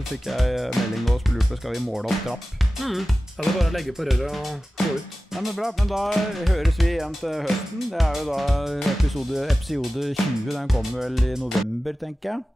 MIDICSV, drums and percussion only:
0, 0, Header, 1, 2, 480
1, 0, Start_track
1, 0, Tempo, 674157
1, 1005, Time_signature, 4, 2, 24, 8
1, 8279, End_track
2, 0, Start_track
2, 0, Title_t, "Drums"
2, 41, Note_on_c, 9, 82, 78
2, 42, Note_on_c, 9, 42, 88
2, 112, Note_off_c, 9, 82, 0
2, 114, Note_off_c, 9, 42, 0
2, 168, Note_on_c, 9, 82, 58
2, 196, Note_on_c, 9, 38, 38
2, 239, Note_off_c, 9, 82, 0
2, 267, Note_off_c, 9, 38, 0
2, 273, Note_on_c, 9, 42, 56
2, 281, Note_on_c, 9, 36, 84
2, 344, Note_off_c, 9, 42, 0
2, 352, Note_off_c, 9, 36, 0
2, 409, Note_on_c, 9, 82, 49
2, 481, Note_off_c, 9, 82, 0
2, 517, Note_on_c, 9, 42, 78
2, 518, Note_on_c, 9, 26, 67
2, 518, Note_on_c, 9, 82, 65
2, 546, Note_on_c, 9, 38, 109
2, 588, Note_off_c, 9, 42, 0
2, 590, Note_off_c, 9, 26, 0
2, 590, Note_off_c, 9, 82, 0
2, 617, Note_off_c, 9, 38, 0
2, 659, Note_on_c, 9, 82, 42
2, 675, Note_on_c, 9, 38, 32
2, 730, Note_off_c, 9, 82, 0
2, 746, Note_off_c, 9, 38, 0
2, 764, Note_on_c, 9, 42, 53
2, 767, Note_on_c, 9, 36, 94
2, 835, Note_off_c, 9, 42, 0
2, 838, Note_off_c, 9, 36, 0
2, 897, Note_on_c, 9, 36, 95
2, 901, Note_on_c, 9, 82, 51
2, 968, Note_off_c, 9, 36, 0
2, 973, Note_off_c, 9, 82, 0
2, 1000, Note_on_c, 9, 42, 68
2, 1004, Note_on_c, 9, 36, 106
2, 1011, Note_on_c, 9, 82, 68
2, 1071, Note_off_c, 9, 42, 0
2, 1075, Note_off_c, 9, 36, 0
2, 1082, Note_off_c, 9, 82, 0
2, 1142, Note_on_c, 9, 82, 46
2, 1213, Note_off_c, 9, 82, 0
2, 1241, Note_on_c, 9, 42, 76
2, 1252, Note_on_c, 9, 82, 41
2, 1312, Note_off_c, 9, 42, 0
2, 1323, Note_off_c, 9, 82, 0
2, 1386, Note_on_c, 9, 82, 43
2, 1457, Note_off_c, 9, 82, 0
2, 1482, Note_on_c, 9, 42, 67
2, 1500, Note_on_c, 9, 38, 103
2, 1506, Note_on_c, 9, 26, 70
2, 1506, Note_on_c, 9, 82, 77
2, 1553, Note_off_c, 9, 42, 0
2, 1571, Note_off_c, 9, 38, 0
2, 1577, Note_off_c, 9, 26, 0
2, 1577, Note_off_c, 9, 82, 0
2, 1621, Note_on_c, 9, 82, 56
2, 1692, Note_off_c, 9, 82, 0
2, 1720, Note_on_c, 9, 42, 58
2, 1792, Note_off_c, 9, 42, 0
2, 1858, Note_on_c, 9, 36, 102
2, 1863, Note_on_c, 9, 82, 46
2, 1869, Note_on_c, 9, 38, 37
2, 1929, Note_off_c, 9, 36, 0
2, 1934, Note_off_c, 9, 82, 0
2, 1940, Note_off_c, 9, 38, 0
2, 1963, Note_on_c, 9, 82, 85
2, 1968, Note_on_c, 9, 42, 77
2, 2034, Note_off_c, 9, 82, 0
2, 2040, Note_off_c, 9, 42, 0
2, 2095, Note_on_c, 9, 82, 62
2, 2123, Note_on_c, 9, 38, 40
2, 2166, Note_off_c, 9, 82, 0
2, 2194, Note_off_c, 9, 38, 0
2, 2200, Note_on_c, 9, 42, 52
2, 2203, Note_on_c, 9, 36, 85
2, 2271, Note_off_c, 9, 42, 0
2, 2274, Note_off_c, 9, 36, 0
2, 2332, Note_on_c, 9, 82, 52
2, 2403, Note_off_c, 9, 82, 0
2, 2440, Note_on_c, 9, 42, 79
2, 2443, Note_on_c, 9, 26, 64
2, 2443, Note_on_c, 9, 82, 62
2, 2470, Note_on_c, 9, 38, 127
2, 2512, Note_off_c, 9, 42, 0
2, 2514, Note_off_c, 9, 26, 0
2, 2514, Note_off_c, 9, 82, 0
2, 2541, Note_off_c, 9, 38, 0
2, 2569, Note_on_c, 9, 36, 94
2, 2575, Note_on_c, 9, 82, 44
2, 2594, Note_on_c, 9, 38, 37
2, 2641, Note_off_c, 9, 36, 0
2, 2646, Note_off_c, 9, 82, 0
2, 2665, Note_off_c, 9, 38, 0
2, 2691, Note_on_c, 9, 42, 50
2, 2762, Note_off_c, 9, 42, 0
2, 2815, Note_on_c, 9, 82, 50
2, 2886, Note_off_c, 9, 82, 0
2, 2924, Note_on_c, 9, 42, 70
2, 2925, Note_on_c, 9, 36, 111
2, 2925, Note_on_c, 9, 82, 64
2, 2995, Note_off_c, 9, 42, 0
2, 2996, Note_off_c, 9, 36, 0
2, 2996, Note_off_c, 9, 82, 0
2, 3051, Note_on_c, 9, 82, 47
2, 3080, Note_on_c, 9, 38, 37
2, 3123, Note_off_c, 9, 82, 0
2, 3151, Note_off_c, 9, 38, 0
2, 3161, Note_on_c, 9, 82, 39
2, 3165, Note_on_c, 9, 42, 79
2, 3232, Note_off_c, 9, 82, 0
2, 3236, Note_off_c, 9, 42, 0
2, 3299, Note_on_c, 9, 82, 41
2, 3371, Note_off_c, 9, 82, 0
2, 3401, Note_on_c, 9, 42, 72
2, 3416, Note_on_c, 9, 26, 75
2, 3416, Note_on_c, 9, 82, 78
2, 3419, Note_on_c, 9, 38, 107
2, 3472, Note_off_c, 9, 42, 0
2, 3488, Note_off_c, 9, 26, 0
2, 3488, Note_off_c, 9, 82, 0
2, 3490, Note_off_c, 9, 38, 0
2, 3538, Note_on_c, 9, 82, 53
2, 3610, Note_off_c, 9, 82, 0
2, 3643, Note_on_c, 9, 42, 59
2, 3714, Note_off_c, 9, 42, 0
2, 3784, Note_on_c, 9, 82, 49
2, 3786, Note_on_c, 9, 38, 41
2, 3855, Note_off_c, 9, 82, 0
2, 3857, Note_off_c, 9, 38, 0
2, 3879, Note_on_c, 9, 82, 77
2, 3882, Note_on_c, 9, 42, 83
2, 3950, Note_off_c, 9, 82, 0
2, 3953, Note_off_c, 9, 42, 0
2, 4013, Note_on_c, 9, 82, 60
2, 4084, Note_off_c, 9, 82, 0
2, 4113, Note_on_c, 9, 42, 56
2, 4120, Note_on_c, 9, 36, 80
2, 4184, Note_off_c, 9, 42, 0
2, 4191, Note_off_c, 9, 36, 0
2, 4249, Note_on_c, 9, 82, 53
2, 4320, Note_off_c, 9, 82, 0
2, 4357, Note_on_c, 9, 42, 77
2, 4359, Note_on_c, 9, 26, 60
2, 4359, Note_on_c, 9, 82, 70
2, 4386, Note_on_c, 9, 38, 116
2, 4428, Note_off_c, 9, 42, 0
2, 4430, Note_off_c, 9, 26, 0
2, 4430, Note_off_c, 9, 82, 0
2, 4458, Note_off_c, 9, 38, 0
2, 4497, Note_on_c, 9, 82, 45
2, 4515, Note_on_c, 9, 38, 41
2, 4568, Note_off_c, 9, 82, 0
2, 4586, Note_off_c, 9, 38, 0
2, 4604, Note_on_c, 9, 42, 54
2, 4605, Note_on_c, 9, 36, 96
2, 4675, Note_off_c, 9, 42, 0
2, 4676, Note_off_c, 9, 36, 0
2, 4734, Note_on_c, 9, 82, 46
2, 4737, Note_on_c, 9, 36, 112
2, 4805, Note_off_c, 9, 82, 0
2, 4808, Note_off_c, 9, 36, 0
2, 4842, Note_on_c, 9, 42, 70
2, 4844, Note_on_c, 9, 36, 110
2, 4846, Note_on_c, 9, 82, 67
2, 4913, Note_off_c, 9, 42, 0
2, 4915, Note_off_c, 9, 36, 0
2, 4918, Note_off_c, 9, 82, 0
2, 4981, Note_on_c, 9, 82, 51
2, 5052, Note_off_c, 9, 82, 0
2, 5084, Note_on_c, 9, 42, 78
2, 5088, Note_on_c, 9, 82, 44
2, 5155, Note_off_c, 9, 42, 0
2, 5159, Note_off_c, 9, 82, 0
2, 5216, Note_on_c, 9, 82, 45
2, 5287, Note_off_c, 9, 82, 0
2, 5321, Note_on_c, 9, 42, 65
2, 5337, Note_on_c, 9, 26, 65
2, 5337, Note_on_c, 9, 82, 75
2, 5339, Note_on_c, 9, 38, 107
2, 5392, Note_off_c, 9, 42, 0
2, 5408, Note_off_c, 9, 26, 0
2, 5408, Note_off_c, 9, 82, 0
2, 5410, Note_off_c, 9, 38, 0
2, 5454, Note_on_c, 9, 82, 58
2, 5525, Note_off_c, 9, 82, 0
2, 5561, Note_on_c, 9, 42, 59
2, 5632, Note_off_c, 9, 42, 0
2, 5697, Note_on_c, 9, 36, 106
2, 5701, Note_on_c, 9, 82, 53
2, 5707, Note_on_c, 9, 38, 40
2, 5768, Note_off_c, 9, 36, 0
2, 5772, Note_off_c, 9, 82, 0
2, 5778, Note_off_c, 9, 38, 0
2, 5798, Note_on_c, 9, 82, 76
2, 5800, Note_on_c, 9, 42, 88
2, 5869, Note_off_c, 9, 82, 0
2, 5872, Note_off_c, 9, 42, 0
2, 5931, Note_on_c, 9, 82, 51
2, 5959, Note_on_c, 9, 38, 44
2, 6002, Note_off_c, 9, 82, 0
2, 6031, Note_off_c, 9, 38, 0
2, 6034, Note_on_c, 9, 42, 58
2, 6042, Note_on_c, 9, 36, 82
2, 6105, Note_off_c, 9, 42, 0
2, 6114, Note_off_c, 9, 36, 0
2, 6169, Note_on_c, 9, 82, 51
2, 6240, Note_off_c, 9, 82, 0
2, 6279, Note_on_c, 9, 26, 69
2, 6279, Note_on_c, 9, 42, 84
2, 6279, Note_on_c, 9, 82, 68
2, 6308, Note_on_c, 9, 38, 105
2, 6350, Note_off_c, 9, 26, 0
2, 6350, Note_off_c, 9, 42, 0
2, 6350, Note_off_c, 9, 82, 0
2, 6380, Note_off_c, 9, 38, 0
2, 6408, Note_on_c, 9, 36, 101
2, 6409, Note_on_c, 9, 82, 47
2, 6431, Note_on_c, 9, 38, 34
2, 6480, Note_off_c, 9, 36, 0
2, 6481, Note_off_c, 9, 82, 0
2, 6502, Note_off_c, 9, 38, 0
2, 6521, Note_on_c, 9, 46, 42
2, 6592, Note_off_c, 9, 46, 0
2, 6658, Note_on_c, 9, 82, 51
2, 6729, Note_off_c, 9, 82, 0
2, 6761, Note_on_c, 9, 42, 73
2, 6765, Note_on_c, 9, 36, 118
2, 6771, Note_on_c, 9, 82, 61
2, 6833, Note_off_c, 9, 42, 0
2, 6837, Note_off_c, 9, 36, 0
2, 6842, Note_off_c, 9, 82, 0
2, 6895, Note_on_c, 9, 82, 53
2, 6966, Note_off_c, 9, 82, 0
2, 7006, Note_on_c, 9, 42, 81
2, 7007, Note_on_c, 9, 82, 43
2, 7077, Note_off_c, 9, 42, 0
2, 7078, Note_off_c, 9, 82, 0
2, 7132, Note_on_c, 9, 82, 45
2, 7203, Note_off_c, 9, 82, 0
2, 7237, Note_on_c, 9, 42, 65
2, 7252, Note_on_c, 9, 26, 78
2, 7252, Note_on_c, 9, 82, 69
2, 7255, Note_on_c, 9, 38, 104
2, 7308, Note_off_c, 9, 42, 0
2, 7323, Note_off_c, 9, 26, 0
2, 7323, Note_off_c, 9, 82, 0
2, 7326, Note_off_c, 9, 38, 0
2, 7375, Note_on_c, 9, 82, 50
2, 7446, Note_off_c, 9, 82, 0
2, 7480, Note_on_c, 9, 42, 60
2, 7551, Note_off_c, 9, 42, 0
2, 7616, Note_on_c, 9, 36, 103
2, 7621, Note_on_c, 9, 82, 53
2, 7624, Note_on_c, 9, 38, 34
2, 7688, Note_off_c, 9, 36, 0
2, 7692, Note_off_c, 9, 82, 0
2, 7695, Note_off_c, 9, 38, 0
2, 7717, Note_on_c, 9, 82, 82
2, 7723, Note_on_c, 9, 42, 85
2, 7788, Note_off_c, 9, 82, 0
2, 7794, Note_off_c, 9, 42, 0
2, 7841, Note_on_c, 9, 82, 52
2, 7912, Note_off_c, 9, 82, 0
2, 7953, Note_on_c, 9, 42, 59
2, 7963, Note_on_c, 9, 36, 89
2, 8024, Note_off_c, 9, 42, 0
2, 8034, Note_off_c, 9, 36, 0
2, 8085, Note_on_c, 9, 82, 48
2, 8156, Note_off_c, 9, 82, 0
2, 8197, Note_on_c, 9, 42, 74
2, 8200, Note_on_c, 9, 26, 63
2, 8200, Note_on_c, 9, 82, 69
2, 8226, Note_on_c, 9, 38, 118
2, 8268, Note_off_c, 9, 42, 0
2, 8271, Note_off_c, 9, 26, 0
2, 8271, Note_off_c, 9, 82, 0
2, 8279, Note_off_c, 9, 38, 0
2, 8279, End_track
0, 0, End_of_file